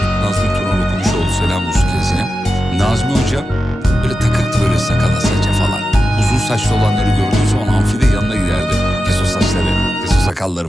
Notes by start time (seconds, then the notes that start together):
Already playing: F#2 C#4 F#4 A#4 D#5
0.01 F#1 F#3 A#6
0.36 F#1 A#3, closed hi-hat
0.71 F#1 C#4 F#6
1.06 F#1 D#4 A#5, snare, closed hi-hat
1.41 A#3 F6
1.74 F#1 F#2 C#5 G#5 F#6, kick, closed hi-hat
2.10 F#3 A#6
2.45 F#1 A#3 F#5, closed hi-hat
2.79 F#1 C#4 F#6
3.14 F#1 D#4, snare, closed hi-hat
3.49 F#1 A#3 F6
3.84 D#1 D#2 C#4 D#5 F#6, kick, closed hi-hat
4.19 D#1 D#3 A#6
4.54 D#1 F#3, closed hi-hat
4.88 D#1 A#3 F#6
5.24 G1 D#4 A#5, snare, closed hi-hat
5.58 F#3 F6
5.93 G#1 G#2 B3 G#4 G#5 F#6, kick, closed hi-hat
6.28 D#3 A#6
6.63 G#1 G#3 F#5, closed hi-hat
6.98 G#1 B3 G#6
7.33 G#1 D#4, snare, closed hi-hat
7.67 G#1 G#3 F#6
8.02 F#1 F#2 C#4 F#4 A#4 D#5 F#6, kick, closed hi-hat
8.36 F#1 F#3 A#6
8.71 F#1 A#3, closed hi-hat
9.06 F#1 C#4 F#6
9.41 F#1 D#4 A#5, snare, closed hi-hat
9.76 A#3 F6
10.10 F#1 F#2 G#5 F#6, kick, closed hi-hat